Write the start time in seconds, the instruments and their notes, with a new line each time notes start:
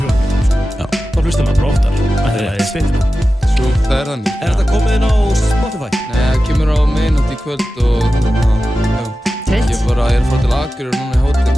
0.09 detuned saw bass G1, supersaw synth G3 D4 E4 F4 B4 A5, synth pluck E5, digital synth lead A5, kick, closed hi-hat, crash, impact
0.30 closed hi-hat
0.42 detuned saw bass G1, supersaw synth G3 D4 E4 F4 B4 G5, digital synth lead G5, kick
0.51 synth pluck E5, closed hi-hat
0.72 closed hi-hat
0.92 synth pluck E5, snare, closed hi-hat
1.13 detuned saw bass G1, supersaw synth G3 D4 E4 F4 B4 A5, digital synth lead A5, kick, closed hi-hat
1.34 synth pluck D5, closed hi-hat
1.46 closed hi-hat
1.55 closed hi-hat
1.76 detuned saw bass G1, supersaw synth G3 D4 E4 F4 B4 A5, synth pluck F5, digital synth lead A5, kick, closed hi-hat
1.97 closed hi-hat
2.08 detuned saw bass G1, supersaw synth G3 D4 E4 F4 B4 G5, digital synth lead G5
2.18 synth pluck F5, closed hi-hat
2.39 closed hi-hat
2.59 synth pluck F5, snare, closed hi-hat
2.80 detuned saw bass G1, supersaw synth G3 D4 E4 F4 B4 A5, digital synth lead A5, closed hi-hat
3.01 synth pluck E5, kick, closed hi-hat
3.13 closed hi-hat
3.22 kick, closed hi-hat
3.43 detuned saw bass A1, supersaw synth A3 E4 B4 C5 G5, synth pluck G5, digital synth lead G5, kick, closed hi-hat
3.64 closed hi-hat
3.75 detuned saw bass A1, supersaw synth A3 E4 B4 C5 E5, digital synth lead E5, kick
3.84 synth pluck G5, closed hi-hat
4.05 closed hi-hat
4.26 synth pluck G5, snare, closed hi-hat
4.47 detuned saw bass A1, supersaw synth A3 E4 B4 C5 G5, digital synth lead G5, kick, closed hi-hat
4.68 synth pluck F5, closed hi-hat
4.79 closed hi-hat
4.89 closed hi-hat
5.09 detuned saw bass A1, supersaw synth A3 E4 B4 C5 G5, digital synth lead G5, synth pluck G5, kick, closed hi-hat
5.30 closed hi-hat
5.42 detuned saw bass A1, supersaw synth A3 E4 B4 C5 E5, digital synth lead E5
5.51 synth pluck G5, closed hi-hat
5.72 closed hi-hat
5.93 synth pluck A5, snare, closed hi-hat
6.13 detuned saw bass A1, supersaw synth A3 E4 B4 C5 A5, digital synth lead A5, closed hi-hat
6.34 detuned saw bass A1, supersaw synth A3 E4 B4 C5 E5, digital synth lead E5, synth pluck C6, kick, closed hi-hat
6.46 closed hi-hat
6.55 kick, closed hi-hat
6.76 detuned saw bass A1, supersaw synth A3 F4 C5 D5 G5, digital synth lead G5, synth pluck C6, kick, closed hi-hat
6.97 closed hi-hat
7.08 detuned saw bass A1, supersaw synth A3 F4 C5 D5 F5, digital synth lead F5, kick
7.18 synth pluck C6, closed hi-hat
7.38 closed hi-hat
7.59 synth pluck C6, snare, closed hi-hat
7.80 detuned saw bass A1, supersaw synth A3 F4 C5 D5 G5, digital synth lead G5, kick, closed hi-hat
8.01 synth pluck A5, closed hi-hat
8.13 closed hi-hat
8.22 closed hi-hat
8.42 detuned saw bass A1, supersaw synth A3 F4 C5 D5 G5, digital synth lead G5, synth pluck A5, kick, closed hi-hat
8.63 closed hi-hat
8.75 detuned saw bass A1, supersaw synth A3 F4 C5 D5 F5, digital synth lead F5
8.84 synth pluck A5, closed hi-hat
9.05 closed hi-hat
9.26 synth pluck A5, snare, closed hi-hat
9.47 detuned saw bass A1, supersaw synth A3 F4 C5 D5 G5, digital synth lead G5, closed hi-hat
9.67 synth pluck G5, kick, closed hi-hat
9.79 closed hi-hat
9.89 kick, closed hi-hat
10.09 detuned saw bass C2, supersaw synth C4 G4 D5 E5 A5, synth pluck G5, digital synth lead A5, kick, closed hi-hat
10.30 closed hi-hat
10.42 detuned saw bass C2, supersaw synth C4 G4 D5 E5 G5, digital synth lead G5, kick
10.51 synth pluck G5, closed hi-hat
10.72 closed hi-hat
10.93 synth pluck G5, snare, closed hi-hat
11.13 detuned saw bass C2, supersaw synth C4 G4 D5 E5 A5, digital synth lead A5, kick, closed hi-hat
11.34 synth pluck F5, closed hi-hat
11.46 closed hi-hat